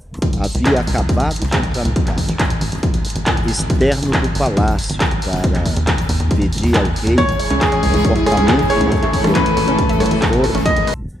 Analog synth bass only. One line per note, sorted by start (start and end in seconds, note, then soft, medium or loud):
0.33 0.42 C#2 medium
0.55 0.64 C#2 medium
0.87 0.96 C#2 medium
0.98 1.07 C#2 medium
1.20 1.29 C#2 medium
1.42 1.51 C#2 medium
1.63 1.73 C#2 medium
1.85 1.94 C#2 medium
2.07 2.16 A1 medium
2.29 2.38 A1 medium
2.61 2.70 A1 medium
2.72 2.81 A1 medium
2.94 3.03 A1 medium
3.16 3.25 A1 medium
3.37 3.46 A1 medium
3.59 3.68 A1 medium
3.81 3.90 G#1 medium
4.03 4.12 G#1 medium
4.35 4.44 G#1 loud
4.46 4.55 G#1 medium
4.68 4.77 G#1 medium
4.90 4.99 G#1 medium
5.11 5.20 G#1 medium
5.33 5.42 G#1 medium
5.55 5.64 E2 medium
5.77 5.86 E2 medium
6.09 6.18 E2 loud
6.20 6.29 E2 medium
6.42 6.51 E2 medium
6.63 6.73 E2 medium
6.85 6.94 E2 medium
7.07 7.16 E2 medium
7.29 7.38 C#2 medium
7.51 7.60 C#2 medium
7.83 7.92 C#2 medium
7.94 8.03 C#2 medium
8.16 8.25 C#2 medium
8.37 8.46 C#2 medium
8.59 8.68 C#2 medium
8.81 8.90 C#2 medium
9.03 9.12 A1 medium
9.24 9.33 A1 medium
9.57 9.66 A1 medium
9.68 9.77 A1 medium
9.90 9.99 A1 medium
10.11 10.20 A1 medium
10.33 10.42 A1 medium
10.55 10.64 A1 medium
10.77 10.86 G#1 medium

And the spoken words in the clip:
havia acabado de entrar no pátio externo do palácio para pedir ao rei o enforcamento de Mardoqueu na forca